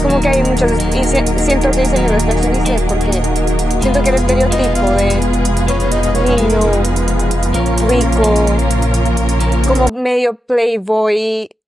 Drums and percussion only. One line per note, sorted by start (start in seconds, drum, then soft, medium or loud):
0.10 closed hi-hat soft
0.22 closed hi-hat soft
0.33 closed hi-hat medium
0.45 closed hi-hat soft
0.57 closed hi-hat soft
0.68 closed hi-hat soft
0.80 closed hi-hat medium
0.92 closed hi-hat soft
1.03 closed hi-hat soft
1.15 closed hi-hat soft
1.26 closed hi-hat medium
1.38 closed hi-hat soft
1.50 closed hi-hat soft
1.61 closed hi-hat soft
1.73 closed hi-hat medium
1.85 closed hi-hat soft
1.96 closed hi-hat soft
2.08 closed hi-hat soft
2.19 closed hi-hat medium
2.31 closed hi-hat soft
2.43 closed hi-hat soft
2.54 closed hi-hat soft
2.66 closed hi-hat medium
2.78 closed hi-hat soft
2.89 closed hi-hat soft
3.01 closed hi-hat soft
3.12 closed hi-hat medium
3.24 closed hi-hat soft
3.36 closed hi-hat soft
3.47 closed hi-hat soft
3.59 closed hi-hat medium
3.71 closed hi-hat soft
3.82 closed hi-hat soft
3.94 closed hi-hat soft
4.06 closed hi-hat medium
4.17 closed hi-hat soft
4.29 closed hi-hat soft
4.40 closed hi-hat soft
4.52 closed hi-hat medium
4.64 closed hi-hat soft
4.75 closed hi-hat soft
4.87 closed hi-hat soft
4.99 closed hi-hat medium
5.10 closed hi-hat soft
5.22 closed hi-hat soft
5.33 closed hi-hat soft
5.45 closed hi-hat medium
5.57 closed hi-hat soft
5.68 closed hi-hat soft
5.80 closed hi-hat soft
5.92 closed hi-hat medium
6.03 closed hi-hat soft
6.15 closed hi-hat soft
6.26 closed hi-hat soft
6.38 closed hi-hat medium
6.50 closed hi-hat soft
6.61 closed hi-hat medium
6.73 closed hi-hat soft
6.85 closed hi-hat medium
6.96 closed hi-hat medium
7.08 closed hi-hat soft
7.19 closed hi-hat soft
7.31 closed hi-hat medium
7.43 closed hi-hat soft
7.54 closed hi-hat medium
7.66 closed hi-hat soft
7.78 closed hi-hat medium
7.89 closed hi-hat medium
8.01 closed hi-hat medium
8.12 closed hi-hat soft
8.24 closed hi-hat medium
8.36 closed hi-hat medium
8.47 closed hi-hat medium
8.59 closed hi-hat soft
8.71 closed hi-hat medium
8.82 closed hi-hat medium
8.94 closed hi-hat medium
9.06 closed hi-hat soft
9.17 closed hi-hat medium
9.29 closed hi-hat medium
9.40 closed hi-hat medium
9.52 closed hi-hat soft
9.64 closed hi-hat loud
9.75 closed hi-hat medium